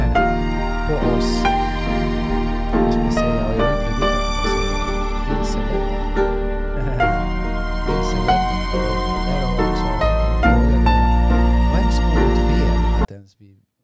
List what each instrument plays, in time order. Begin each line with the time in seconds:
Already playing: sub bass A1, nylon-string guitar D3 F3 A#3 D4 A4, string section F3 D4, felt piano A3 A#3 D4 F4 A4 D5 F5, violin section A5
0.15 sub bass D#1, nylon-string guitar D#3 F3 A#3 D#4 G4, felt piano D#3 A#3 D#4 F4 G4 D#5, string section D#3 D#4 F4 G4 A#5, grand piano F5, violin section A#5
0.58 nylon-string guitar A#3 D#4 G4
1.01 nylon-string guitar D#3 F3 A#3 D#4 G4, felt piano A#3 D#4 F4 G4 D#5, violin section C6
1.43 sub bass F1, nylon-string guitar A#3 D#4 G4, grand piano G5
1.86 nylon-string guitar F3 A#3 D#4 G4, felt piano A#3 D#4 F4 G4 D#5
2.29 sub bass D#1, nylon-string guitar A#3 D#4 G4
2.72 nylon-string guitar D#3 F3 A#3 D#4 G4, felt piano A3 A#3 D#4 F4 G4, violin section A#5
3.15 sub bass D#1, grand piano D#5
3.57 sub bass D1, string section A#2 G3 D4, nylon-string guitar D3 G3 A#3 D4 G4, felt piano D3 D4 G4 A#4, grand piano D5, violin section D6
4.00 nylon-string guitar A#3 D4 G4, grand piano D5
4.44 nylon-string guitar D3 G3 A#3 D4 G4, felt piano D4 G4 A4
4.87 sub bass D1, nylon-string guitar A#3 D4 G4
5.23 violin section A5
5.29 nylon-string guitar G3 A#3 D4 G4, felt piano A3 D4 G4, violin section A#5
5.73 nylon-string guitar A#3 D4 G4
6.15 nylon-string guitar D3 G3 A#3 D4 G4, felt piano D4 G4 A#4
7.00 sub bass D#1, nylon-string guitar D#3 F#3 A#3 D#4 A#4, felt piano D#3 D#4 F#4 A#4, string section F#3 D#4, grand piano F5, violin section C6
7.44 nylon-string guitar A#3 D#4 A#4
7.86 nylon-string guitar D#3 F#3 A#3 D#4 A#4, felt piano D#4 F#4 A#4
8.28 sub bass F1, nylon-string guitar A#3 D#4 A#4, grand piano F#5
8.72 nylon-string guitar F#3 A#3 D#4 A#4, felt piano D#4 F#4 C5
9.16 sub bass D#1, nylon-string guitar A#3 D#4 A#4
9.58 nylon-string guitar D#3 F#3 A#3 D#4 A#4, felt piano D#4 F#4 A4
10.01 sub bass A1, grand piano D#5
10.43 sub bass A#1, nylon-string guitar A#2 D3 F3 A#3 D4, felt piano A#2 F3 A#3 D4 F4 A#4, string section F3 D4, grand piano F5, violin section A#5
10.86 nylon-string guitar F3 A#3 D4, grand piano A5
11.30 nylon-string guitar A#2 D3 F3 A#3 D4, felt piano F3 A#3 D4 F4 A#4
11.73 sub bass A1, nylon-string guitar F3 A#3 D4
12.15 nylon-string guitar F3 A#3 D4, felt piano A3 A#3 D4 F4 G4
12.59 nylon-string guitar F3 A#3 D4
13.01 felt piano A3 A#3 C#4 F4